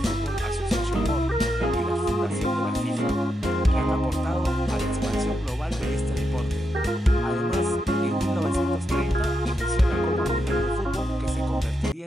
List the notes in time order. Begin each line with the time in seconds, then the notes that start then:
0.04 G1 E4, kick, snare, hi-hat pedal, ride
0.26 G4, ride
0.38 F1 G#4, kick, ride
0.60 G4
0.71 G#1 F4, kick, snare, hi-hat pedal, ride
0.92 G3 A#3 D#4 E4, ride
1.05 C2 E4, kick, ride
1.29 G4 A#4
1.40 A#1, kick, snare, hi-hat pedal, ride
1.60 F3 C4 D#4 F4 G#4
1.73 F2, kick, ride
2.07 G2, kick, hi-hat pedal, ride
2.30 D#3 G#3 C4
2.41 G#2 C4 F4, kick, ride
2.65 C4 D#4
2.75 A#2, kick, hi-hat pedal, ride
2.96 D#3 G#3 C4 F4, ride
3.01 C#4
3.09 G#2, kick, ride
3.43 F2 D#3 G#3 C4 F4, kick, hi-hat pedal, ride
3.65 C4 D#4, kick, ride
3.76 C#2 D#3 G#3 C4
4.11 D#2 C4 D#4, kick, hi-hat pedal, ride
4.34 C4 D#4
4.45 C2 C4 F4, kick, ride
4.67 G#3 C4, snare
4.79 G1 D#3 G#3 C4, kick, hi-hat pedal, ride
5.02 snare, ride
5.13 G#1 D#3 G#3 C4, kick, ride
5.47 A#1, kick, hi-hat pedal, ride
5.71 snare
5.81 C2 D#3 G#3 C4, kick, ride
6.16 C#2, kick, hi-hat pedal, ride
6.38 ride
6.50 D#2, kick, ride
6.75 G4 A#4
6.84 G#2 F4, kick, hi-hat pedal, ride
6.88 A#4
7.06 F4 G#4, kick, ride
7.18 A#2
7.52 F2 F3 G#3 C#4, kick, hi-hat pedal, ride
7.74 F2
7.86 G#2 F3 G#3 C#4 F4, kick, ride
8.11 C4 D#4
8.20 G2, kick, hi-hat pedal, ride
8.42 C#4 F4, ride
8.54 F2, kick, ride
8.89 C2 F3 G#3 C#4 F4, kick, hi-hat pedal, ride
9.11 kick, ride
9.15 F4 G#4
9.23 C#2, kick, ride
9.45 F4 G#4, snare
9.58 A#1 F4 A#4, kick, hi-hat pedal, ride
9.79 F4 G#4, kick, ride
9.91 F2 D#3 G#3 C4
10.18 F4 G#4
10.25 C2 A#4, kick, hi-hat pedal, ride
10.30 F4
10.47 D#3 G#3 C4 G#4, ride
10.51 F4
10.59 G#1, kick
10.85 C#4 F4
10.93 A#1, kick, hi-hat pedal, ride
10.97 C4 D#4
11.27 C2, kick, ride
11.61 C#2, kick, hi-hat pedal, ride
11.83 D#3 G#3 C4, snare